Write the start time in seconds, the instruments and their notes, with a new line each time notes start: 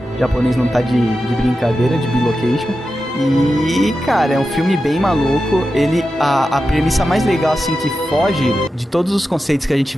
0.00 double bass section A1, cello section A2, viola section C3 E4, violin section E4 E5
0.21 viola section E3
0.41 viola section A3
0.63 viola section C4
0.80 viola section A3, violin section G4 G5
1.03 viola section E3
1.23 viola section C3
1.43 viola section E3
1.62 double bass section E1, cello section E2, viola section A3, violin section A4 A5
1.82 viola section C4
2.02 viola section A3
2.24 viola section E3
2.44 viola section C3
2.66 viola section E3
2.85 viola section A3, violin section C5 C6
3.07 viola section C4
3.26 double bass section E1, cello section E2, viola section E3, violin section B4 B5
3.49 viola section G#3
3.70 viola section B3
3.91 viola section D4
4.11 viola section B3, violin section G#4 G#5
4.34 viola section G#3
4.54 viola section E3
4.73 viola section G#3
4.93 double bass section A1, cello section A2, viola section C3 E4, violin section A4 A5
5.13 viola section E3
5.33 viola section A3
5.54 viola section C4
5.74 viola section A3, violin section E4 E5
5.93 viola section E3
6.14 viola section C3
6.33 viola section E3
6.54 double bass section C2, viola section C3, cello section C3, violin section G4 G5
6.75 viola section E3
6.96 viola section G3
7.16 viola section C4
7.32 viola section G3, violin section B4 B5
7.53 viola section E3
7.73 viola section C3
7.91 viola section E3
8.08 double bass section G1, cello section G2, viola section G3, violin section C5 C6
8.30 viola section C4
8.48 viola section G3